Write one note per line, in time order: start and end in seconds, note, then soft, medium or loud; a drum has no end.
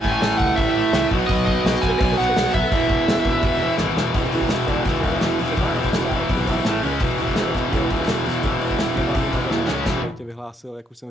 0.00 0.75 A2 medium
0.00 0.75 E3 medium
0.00 0.74 A3 medium
0.00 0.11 G#5 medium
0.00 kick loud
0.04 0.16 A1 loud
0.12 0.37 G#5 loud
0.21 0.32 A1 loud
0.21 snare loud
0.21 open hi-hat medium
0.38 0.51 C#2 medium
0.38 0.56 F#5 medium
0.38 kick medium
0.56 0.80 A1 medium
0.56 1.07 E5 medium
0.56 kick loud
0.56 open hi-hat medium
0.75 0.92 A2 medium
0.75 0.93 E3 medium
0.75 0.92 A3 medium
0.93 1.04 C#2 loud
0.93 1.10 A2 medium
0.93 1.11 E3 medium
0.93 1.11 A3 loud
0.93 snare loud
0.93 open hi-hat medium
1.10 1.23 B1 medium
1.10 1.99 B2 medium
1.10 2.00 F#3 loud
1.10 2.01 B3 loud
1.10 kick loud
1.27 1.52 B1 loud
1.27 1.44 D#5 medium
1.27 kick loud
1.27 open hi-hat medium
1.46 1.83 D#5 medium
1.46 kick loud
1.64 1.76 B1 loud
1.64 snare loud
1.64 open hi-hat medium
1.82 1.94 B1 medium
1.82 2.17 G#5 loud
1.82 kick medium
2.00 2.12 B1 loud
2.00 2.17 B2 medium
2.00 2.17 F#3 medium
2.00 2.17 B3 medium
2.00 kick loud
2.00 open hi-hat medium
2.18 2.29 B1 medium
2.18 2.54 B2 medium
2.18 2.53 F#3 medium
2.18 5.68 B3 medium
2.18 2.51 F#5 loud
2.36 2.48 B1 loud
2.36 snare loud
2.36 open hi-hat medium
2.54 2.65 B1 loud
2.54 3.75 E5 medium
2.54 kick medium
2.71 2.83 E1 loud
2.71 3.59 E2 medium
2.71 3.60 B2 loud
2.71 3.60 E3 medium
2.71 kick loud
2.71 open hi-hat medium
2.89 3.01 E1 loud
2.89 kick loud
3.08 3.19 E1 loud
3.08 snare loud
3.08 open hi-hat medium
3.25 3.36 G#1 medium
3.25 kick medium
3.43 3.65 E1 loud
3.43 kick loud
3.43 open hi-hat medium
3.61 3.78 E2 medium
3.61 3.78 B2 medium
3.61 3.78 E3 medium
3.78 3.90 G#1 medium
3.78 4.13 E2 medium
3.78 4.14 B2 medium
3.78 4.14 E3 medium
3.78 snare medium
3.96 4.14 E1 loud
3.96 snare loud
4.14 4.30 E1 medium
4.14 4.32 E2 medium
4.14 4.31 B2 medium
4.14 4.32 E3 loud
4.14 kick loud
4.14 open hi-hat medium
4.32 4.47 E1 medium
4.32 4.48 E2 medium
4.32 4.49 B2 loud
4.32 4.50 E3 medium
4.32 open hi-hat medium
4.41 kick medium
4.49 4.66 E1 medium
4.49 4.67 E2 medium
4.49 4.68 B2 medium
4.49 4.68 E3 medium
4.49 snare loud
4.49 open hi-hat medium
4.68 4.83 E1 medium
4.68 4.86 E2 medium
4.68 4.86 B2 medium
4.68 4.87 E3 medium
4.68 kick medium
4.68 open hi-hat soft
4.85 5.16 C#2 medium
4.85 5.03 E2 medium
4.85 5.03 B2 medium
4.85 5.04 E3 loud
4.85 kick loud
4.85 open hi-hat medium
5.03 5.21 E2 medium
5.03 5.22 B2 medium
5.03 5.22 E3 medium
5.03 kick medium
5.03 open hi-hat medium
5.21 5.37 E1 medium
5.21 5.40 E2 loud
5.21 5.40 B2 medium
5.21 5.41 E3 loud
5.21 snare loud
5.21 open hi-hat medium
5.39 5.55 E1 medium
5.39 5.57 E2 medium
5.39 5.58 B2 medium
5.39 5.58 E3 medium
5.39 open hi-hat medium
5.57 5.87 E1 loud
5.57 5.76 E2 medium
5.57 5.75 B2 medium
5.57 5.76 E3 medium
5.57 kick loud
5.57 open hi-hat medium
5.76 5.94 E2 medium
5.76 5.95 B2 medium
5.76 5.94 E3 medium
5.76 open hi-hat medium
5.84 kick medium
5.93 6.23 E1 medium
5.93 6.11 E2 medium
5.93 6.12 B2 medium
5.93 6.12 E3 medium
5.93 snare loud
5.93 open hi-hat medium
6.11 6.29 E2 medium
6.11 6.30 B2 medium
6.11 6.31 E3 medium
6.11 kick medium
6.11 open hi-hat medium
6.29 6.60 B1 medium
6.29 6.47 E2 medium
6.29 6.48 B2 medium
6.29 6.49 E3 medium
6.29 kick loud
6.29 open hi-hat medium
6.47 6.64 E2 medium
6.47 6.65 B2 medium
6.47 6.65 E3 medium
6.47 kick medium
6.47 open hi-hat medium
6.65 6.80 A1 loud
6.65 6.82 A2 loud
6.65 6.82 E3 loud
6.65 6.82 A3 loud
6.65 snare loud
6.65 open hi-hat medium
6.83 6.98 C#2 medium
6.83 6.99 C#3 medium
6.83 7.01 G#3 loud
6.83 7.00 C#4 loud
6.83 open hi-hat medium
7.00 7.16 E1 medium
7.00 7.20 E2 medium
7.00 7.20 B2 medium
7.00 7.21 E3 medium
7.00 kick loud
7.00 open hi-hat medium
7.18 7.35 E1 medium
7.18 7.38 E2 medium
7.18 7.38 B2 medium
7.18 7.39 E3 medium
7.18 open hi-hat medium
7.27 kick medium
7.36 7.52 E1 loud
7.36 7.55 E2 medium
7.36 7.55 B2 medium
7.36 7.56 E3 medium
7.36 snare loud
7.36 open hi-hat medium
7.54 7.69 E1 medium
7.54 7.72 E2 medium
7.54 7.72 B2 medium
7.54 7.72 E3 medium
7.54 kick medium
7.54 open hi-hat medium
7.72 8.03 C#2 medium
7.72 7.90 E2 medium
7.72 7.90 B2 medium
7.72 7.90 E3 loud
7.72 kick loud
7.72 open hi-hat medium
7.91 8.08 E2 medium
7.91 8.09 B2 medium
7.91 8.09 E3 medium
7.91 kick medium
7.91 open hi-hat soft
8.08 8.23 E1 medium
8.08 8.26 E2 medium
8.08 8.27 B2 medium
8.08 8.27 E3 medium
8.08 snare loud
8.08 open hi-hat medium
8.26 8.41 E1 medium
8.26 8.45 E2 medium
8.26 8.45 B2 medium
8.26 8.45 E3 medium
8.26 open hi-hat medium
8.43 8.74 E1 medium
8.43 8.61 E2 loud
8.43 8.62 B2 medium
8.43 8.62 E3 medium
8.43 kick loud
8.43 open hi-hat medium
8.61 8.78 E2 medium
8.61 8.78 B2 medium
8.61 8.79 E3 medium
8.61 open hi-hat medium
8.70 kick medium
8.79 9.10 E1 medium
8.79 8.95 E2 loud
8.79 8.96 B2 medium
8.79 8.96 E3 loud
8.79 snare loud
8.79 open hi-hat medium
8.96 9.14 E2 medium
8.96 9.14 B2 medium
8.96 9.15 E3 medium
8.96 kick medium
8.96 open hi-hat medium
9.15 9.46 E1 medium
9.15 9.31 E2 medium
9.15 9.31 B2 medium
9.15 9.31 E3 loud
9.15 kick loud
9.15 open hi-hat medium
9.32 9.48 E2 medium
9.32 9.48 B2 medium
9.32 9.49 E3 medium
9.32 kick medium
9.32 open hi-hat soft
9.49 9.65 D#2 medium
9.49 9.67 E2 medium
9.49 9.65 B2 medium
9.49 9.66 E3 loud
9.49 snare medium
9.66 9.84 C#2 medium
9.66 9.84 C#3 medium
9.66 9.84 G#3 medium
9.66 9.84 C#4 medium
9.66 snare medium
9.84 10.03 E1 medium
9.84 9.99 E2 medium
9.84 10.00 B2 medium
9.84 10.00 E3 loud
9.84 kick medium
9.84 snare medium
9.84 splash medium